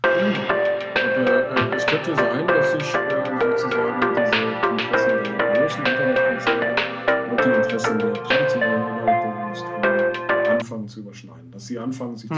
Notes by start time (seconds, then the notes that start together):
0.04 F1 F3 G3 A3 C4 F4 G4 C5, kick, closed hi-hat, crash, impact
0.19 closed hi-hat
0.35 closed hi-hat
0.49 G1 A3 F4 G4 D5, kick
0.65 closed hi-hat
0.81 closed hi-hat
0.96 E1 C5, kick, snare, closed hi-hat
1.26 F1 C5, closed hi-hat
1.56 A3 F4 G4, snare, closed hi-hat
1.72 A1 D5, kick
1.88 cross-stick, snare, closed hi-hat
2.18 F1 A3 F4 G4 D5, closed hi-hat
2.48 G1 G3 A#3 D4 F4 G4 C5, kick, closed hi-hat
2.64 closed hi-hat
2.80 closed hi-hat
2.94 F1 A#3 F4 G4 D5, kick
3.10 closed hi-hat
3.25 closed hi-hat
3.41 G1 A#4, kick, closed hi-hat
3.71 G1 A#4, closed hi-hat
4.02 A#3 F4 G4, closed hi-hat
4.17 A1 D5, kick
4.32 cross-stick, snare, closed hi-hat
4.63 G1 A#3 F4 G4, closed hi-hat
4.79 snare
4.93 C2 E3 C4 E4 A#4 C5, kick, closed hi-hat
5.09 closed hi-hat
5.25 closed hi-hat
5.39 D2 C4 E4 A#4 D5, kick
5.55 closed hi-hat
5.70 closed hi-hat
5.85 C2 C5, kick, snare, closed hi-hat
6.16 C2 C5, closed hi-hat
6.47 C4 E4 A#4, snare, closed hi-hat
6.62 E2 D5, kick
6.77 cross-stick, snare, closed hi-hat
7.08 C2 C4 E4 A#4 D5, closed hi-hat
7.38 A#1 D3 F3 A#3 D4 F4 A4 C5, kick, closed hi-hat
7.54 closed hi-hat
7.69 closed hi-hat
7.84 A1 A#3 D4 A4 A#4, kick
8.00 closed hi-hat
8.15 closed hi-hat
8.30 A#1 C5, kick, snare, closed hi-hat
8.61 D5
9.08 F5
9.83 F1 C3 G3 A3 F4 G4 C5, kick, closed hi-hat
9.99 closed hi-hat
10.14 closed hi-hat
10.29 G1 A3 F4 G4 D5, kick
10.45 closed hi-hat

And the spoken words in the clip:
Ja, genau. Ja. Und äh, äh, es könnte sein, dass sich äh, sozusagen diese Interessen der großen Internetkonzerne und die Interessen der traditionellen Inhalteindustrien anfangen zu überschneiden, dass sie anfangen, sich hm.